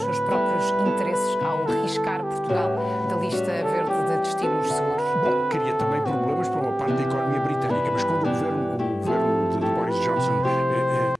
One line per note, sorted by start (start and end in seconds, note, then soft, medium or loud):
0.00 0.28 A2 medium
0.00 0.25 D3 soft
0.00 0.26 C4 medium
0.00 0.26 F#4 soft
0.00 0.26 F#4 medium
0.00 0.26 A4 soft
0.00 0.27 B4 soft
0.00 0.27 B4 medium
0.00 1.12 B4 loud
0.00 0.28 E5 soft
0.28 2.44 G3 soft
0.28 1.37 G3 medium
0.28 0.81 B3 medium
0.28 0.81 E4 medium
0.28 2.45 A4 soft
0.28 0.81 A4 medium
0.28 2.46 B4 soft
0.32 2.46 D5 soft
0.32 2.47 E5 medium
0.85 1.39 B3 medium
0.85 1.40 E4 soft
0.85 1.40 A4 medium
1.13 1.68 B4 loud
1.41 2.47 D3 medium
1.66 2.45 B3 medium
1.66 2.45 E4 medium
1.66 1.94 A4 medium
1.66 2.46 A4 medium
1.95 2.25 A4 medium
2.23 2.79 G4 medium
2.47 3.56 A2 medium
2.47 3.27 G3 medium
2.47 4.63 A3 soft
2.47 3.27 C#4 medium
2.47 3.27 F#4 medium
2.47 4.64 B4 soft
2.47 4.65 C#5 soft
2.52 4.66 E5 soft
2.52 4.66 F#5 medium
2.77 3.32 B4 medium
3.32 3.82 G3 medium
3.32 3.82 C#4 medium
3.32 3.82 F#4 medium
3.59 4.66 E3 medium
3.59 3.86 A4 loud
3.87 4.37 G3 medium
3.87 4.37 C#4 medium
3.87 4.45 G4 medium
4.43 5.20 C4 medium
4.43 5.19 F#4 medium
4.43 5.00 A4 medium
4.43 5.20 B4 medium
4.66 5.76 D3 medium
4.66 6.82 D4 soft
4.66 6.82 A4 soft
4.66 6.83 B4 soft
4.70 6.84 E5 soft
4.70 6.85 F#5 soft
4.99 5.54 B4 loud
5.24 6.01 C4 medium
5.24 6.02 F#4 medium
5.24 6.02 B4 medium
5.52 6.08 A4 loud
5.79 6.85 A2 medium
6.05 6.83 C4 medium
6.05 6.83 F#4 medium
6.05 6.63 F#4 medium
6.05 6.83 B4 medium
6.61 7.72 G4 medium
6.86 7.94 C3 medium
6.86 7.65 E3 medium
6.86 7.65 B3 medium
6.86 7.66 D4 medium
6.86 9.02 G4 soft
6.86 9.02 B4 soft
6.86 9.03 D5 soft
6.91 9.04 E5 soft
7.69 8.20 E3 medium
7.69 8.20 B3 medium
7.69 8.20 D4 medium
7.69 8.26 B4 loud
7.97 9.04 G2 medium
8.24 8.75 E3 medium
8.24 8.75 B3 medium
8.24 8.75 D4 medium
8.24 8.79 G4 medium
8.79 9.57 A3 medium
8.79 9.57 E4 soft
8.79 9.57 G4 medium
9.04 11.16 F3 soft
9.04 10.13 F3 medium
9.04 11.16 G4 soft
9.04 11.16 A4 soft
9.04 9.57 A4 medium
9.08 11.16 C4 soft
9.08 11.16 E5 medium
9.61 10.15 A3 medium
9.61 10.16 E4 medium
9.61 10.16 G4 medium
9.61 9.90 A4 medium
9.89 10.45 B4 medium
10.16 11.16 C3 medium
10.43 11.16 A3 medium
10.43 11.16 E4 medium
10.43 11.16 G4 medium
10.43 11.16 C5 loud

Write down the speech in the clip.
seus próprios interesses ao riscar Portugal da lista verde de destinos seguros. Bom, cria também problemas para uma parte da economia britânica, mas quando o governo, o governo de, de Boris Johnson uh, uh,